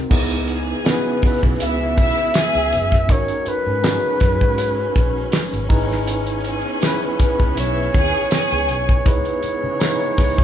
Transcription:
Already playing: C4 D#4 F#4 A#4
0.09 C#2 C#3 E3 G#3 B3 D#4 E4 G#4, kick, crash
0.30 closed hi-hat
0.48 G#4 G#5, closed hi-hat
0.84 B3 C#4 E4 F#4 B4, snare, closed hi-hat, tambourine
0.93 G#4
1.22 B4, muted fingered electric bass stroke, kick, open hi-hat
1.43 B1, kick
1.60 C#2 E4 E5, closed hi-hat
1.97 B1 E4 E5, kick, closed hi-hat
2.34 G#4 G#5, snare, closed hi-hat, tambourine
2.55 C#2, closed hi-hat
2.72 F#1, closed hi-hat
2.92 kick, snare
3.08 G#1 F#3 C#4 D#4 F#4 A#4 C#5, kick, closed hi-hat
3.28 closed hi-hat
3.46 B4, muted fingered electric bass stroke, closed hi-hat
3.67 G#2
3.83 C#4 D#4 F#4 G#4, snare, closed hi-hat, tambourine
4.20 F#2, kick, snare, closed hi-hat
4.41 G#2, kick
4.58 closed hi-hat
4.96 A#1, kick, closed hi-hat
5.32 snare, closed hi-hat, tambourine
5.53 G#1, closed hi-hat
5.69 G#1 E3 B3 D#4 E4 G#4 B4, kick, open hi-hat
5.91 snare
6.07 closed hi-hat
6.27 closed hi-hat
6.44 G#4 G#5, closed hi-hat
6.81 C#4 E4 G#4 B4, snare, closed hi-hat, tambourine
7.19 B4, muted fingered electric bass stroke, kick, closed hi-hat
7.40 C#2, kick
7.56 B1 E4 C#5 E5, closed hi-hat
7.94 D#2 G#4 G#5, kick, closed hi-hat
8.31 G#4 G#5, snare, closed hi-hat, tambourine
8.51 C#2, closed hi-hat
8.69 B1, closed hi-hat
8.89 kick
9.05 C#2 C#3 E3 G#3 B3 D#4 E4 G#4 B4, kick, closed hi-hat
9.11 C#5
9.25 closed hi-hat
9.43 muted fingered electric bass stroke, closed hi-hat
9.64 C#3
9.79 D#4 E4 G#4 B4, snare, closed hi-hat, tambourine
10.18 C#2, kick, snare, open hi-hat
10.38 C#3, kick

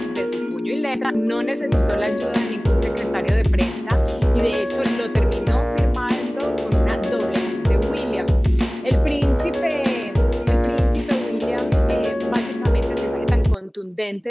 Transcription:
Already playing: B3 D#4 F4 G#4 C#5
0.02 closed hi-hat
0.15 A#4, closed hi-hat
0.32 closed hi-hat
0.41 A#3 D4
0.48 F4 G#4
1.10 F4 D5
1.27 D4 A#4
1.42 G#4
1.59 G#3 F4
1.69 D#2 A#3 C#4, kick, closed hi-hat
1.73 F4
1.78 G#4
1.89 D#5, closed hi-hat
2.04 C#5, closed hi-hat
2.20 D#2, closed hi-hat
2.34 snare, closed hi-hat
2.52 closed hi-hat
2.65 C#2 A#4, kick, closed hi-hat
2.82 closed hi-hat
2.97 closed hi-hat
3.28 kick, closed hi-hat
3.44 kick, closed hi-hat
3.59 snare, closed hi-hat
3.76 closed hi-hat
3.90 D#2, kick, closed hi-hat
4.08 closed hi-hat
4.18 B3 D#4
4.22 C#2 F4, kick, closed hi-hat
4.27 G#4
4.39 D#5, closed hi-hat
4.53 C#5, closed hi-hat
4.70 D#2, closed hi-hat
4.84 snare, closed hi-hat
5.02 closed hi-hat
5.15 C#2 A#4, kick, closed hi-hat
5.32 closed hi-hat
5.41 A#3 D4
5.47 A#2 F4, kick, closed hi-hat
5.51 G#4
5.78 kick, closed hi-hat
5.94 closed hi-hat
6.09 F4 D5, snare, closed hi-hat
6.26 D4 A#4, closed hi-hat
6.40 D2 G#4, closed hi-hat
6.58 G#3 F4, closed hi-hat
6.68 D#2 A#3 C#4, kick, closed hi-hat
6.73 F4 F#4
6.78 G#4
6.89 D#5, closed hi-hat
7.03 C#5, closed hi-hat
7.20 D#2, closed hi-hat
7.34 snare, closed hi-hat
7.52 closed hi-hat
7.65 C#2 A#4, kick, closed hi-hat
7.82 closed hi-hat
7.97 closed hi-hat
8.28 kick, closed hi-hat
8.44 kick, closed hi-hat
8.59 snare, closed hi-hat
8.76 closed hi-hat
8.90 D#2, kick, closed hi-hat
9.08 closed hi-hat
9.18 B3 D#4
9.22 C#2 F4, kick, closed hi-hat
9.28 G#4
9.39 D#5, closed hi-hat
9.54 C#5, closed hi-hat
9.70 D#2, closed hi-hat
9.84 snare, closed hi-hat
10.02 closed hi-hat
10.15 C#2 A#4, kick, closed hi-hat
10.32 closed hi-hat
10.42 A#3 D4
10.47 A#2 F4, kick, closed hi-hat
10.51 G#4
10.64 closed hi-hat
10.78 kick, closed hi-hat
10.95 snare, closed hi-hat
11.09 F4 D5, snare, closed hi-hat
11.27 D4 A#4, closed hi-hat
11.40 D2 G#4, closed hi-hat
11.58 G#3 F4, closed hi-hat
11.69 A#3 C#4, kick, closed hi-hat
11.73 D#2 F4 F#4
11.78 G#4
11.90 D#5, closed hi-hat
12.04 C#5, closed hi-hat
12.20 D#2, closed hi-hat
12.34 snare, closed hi-hat
12.52 closed hi-hat
12.65 C#2 A#4, kick, closed hi-hat
12.82 closed hi-hat
12.97 closed hi-hat
13.28 kick, closed hi-hat
13.44 kick, closed hi-hat

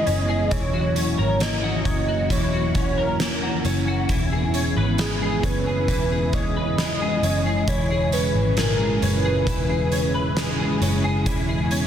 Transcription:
Already playing: C#3 E3 G#3 B3 E4 G#4 B4 D#5
0.06 F#1 C#4, closed hi-hat
0.29 G#4
0.51 E1 C#3 E3 F#3 A#3 C#5, kick, closed hi-hat
0.73 F#4
0.96 C#4, closed hi-hat
1.18 G#1 A#4
1.40 A#3 D#5, snare, closed hi-hat
1.63 F#4
1.85 F#1 C#4, kick, closed hi-hat
2.08 F#4
2.30 E1 E3 C#5, kick, closed hi-hat
2.53 F#4
2.75 C#4, kick, closed hi-hat
2.98 A#4
3.20 A#3, snare, closed hi-hat
3.42 F#4
3.65 F#1 C#4, closed hi-hat
3.87 F#4
4.09 E1 E3 G#3 B3, kick, closed hi-hat
4.32 G#4
4.54 C#4, closed hi-hat
4.77 G#1 B4
4.98 G#3 G#4, snare, closed hi-hat
5.22 G#4
5.43 F#1 C#4 B4, kick, closed hi-hat
5.67 G#4
5.88 E1 E3, kick, closed hi-hat
6.11 G#4
6.33 C#4 D#5, kick, closed hi-hat
6.56 B4
6.78 G#3, snare, closed hi-hat
7.01 G#4
7.22 F#1 C#4, closed hi-hat
7.46 G#4
7.68 E1 A#2 E3 C#5, kick, closed hi-hat
7.91 G#4
8.12 C#4 B4, closed hi-hat
8.35 G#1
8.57 G#3 A#4, snare, closed hi-hat
8.80 G#4
9.02 F#1 C#4 B4, closed hi-hat
9.25 G#4
9.47 E1 E3, kick, closed hi-hat
9.70 G#4
9.92 C#4, closed hi-hat
10.14 B4
10.37 G#3, snare, closed hi-hat
10.59 G#4
10.81 F#1 C#4, closed hi-hat
11.04 G#4
11.26 E1 E3 B3 E4, kick, closed hi-hat
11.49 G#4
11.71 C#4, closed hi-hat

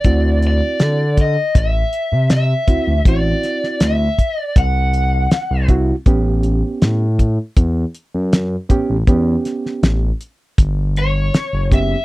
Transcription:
Already playing: D5
0.04 D2 C4 E4 F#4, kick, closed hi-hat
0.42 closed hi-hat
0.47 D5
0.80 D3, snare, closed hi-hat
1.17 D#5, kick, closed hi-hat
1.55 A1 E5, kick, closed hi-hat
1.93 closed hi-hat
2.12 C3
2.30 E5, snare, closed hi-hat
2.67 D2 C4 E4 F#4, kick, closed hi-hat
2.87 D2
3.05 A1 C4 E4 F#4 D5, kick, closed hi-hat
3.43 snare, closed hi-hat
3.64 snare
3.80 D2 E5, snare, closed hi-hat
4.18 kick, closed hi-hat
4.40 D5
4.56 C2 F#5, kick, closed hi-hat
4.94 closed hi-hat
5.31 snare, closed hi-hat
5.51 C2
5.68 C4 E4 F#4, kick, closed hi-hat
6.06 A1 B3 C#4 G4, kick, closed hi-hat
6.43 closed hi-hat
6.82 A2, snare, closed hi-hat
7.19 kick, closed hi-hat
7.57 E2, kick, closed hi-hat
7.95 closed hi-hat
8.14 F#2
8.33 snare, closed hi-hat
8.69 A1 B3 C#4 G4, kick, closed hi-hat
8.90 A1
9.07 E2 B3 C#4 G4, kick, closed hi-hat
9.45 snare, closed hi-hat
9.66 snare
9.83 A1, snare, closed hi-hat
10.21 closed hi-hat
10.58 G1, kick, closed hi-hat
10.96 C#5, closed hi-hat
11.34 snare, closed hi-hat
11.53 F#1
11.71 B3 C#4 G4 E5, kick, closed hi-hat

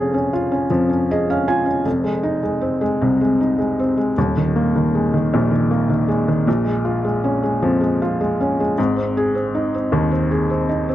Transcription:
Already playing: F1 F2 F3 C#4 F4 G#4
0.14 C#4
0.33 F4
0.52 C#4
0.70 F2 F3
0.90 C#4
1.11 G#4 D#5
1.30 C#4 F5
1.48 F4 G#5
1.66 C#4
1.85 F1 F2
2.04 G#3
2.23 D#4
2.43 G#3
2.61 C4
2.81 G#3
3.01 C2 C3
3.21 G#3
3.40 D#4
3.59 G#3
3.79 C4
3.97 G#3
4.18 D#1 D#2
4.37 D#3
4.56 A#3
4.75 D#3
4.95 G#3
5.14 D#3
5.33 A#1 A#2
5.51 D#3
5.71 A#3
5.89 D#3
6.08 G#3
6.28 D#3
6.47 A#1 A#2
6.65 G#3
6.85 F4
7.04 G#3
7.24 C#4
7.43 G#3
7.62 F2 F3
7.81 G#3
8.02 F4
8.21 G#3
8.41 C#4
8.60 G#3
8.78 G#1 G#2
8.96 C4
9.17 G#4
9.35 C4
9.55 D#4
9.74 C4
9.92 D#2 D#3
10.11 C4
10.31 G#4
10.50 C4
10.69 D#4
10.89 C4

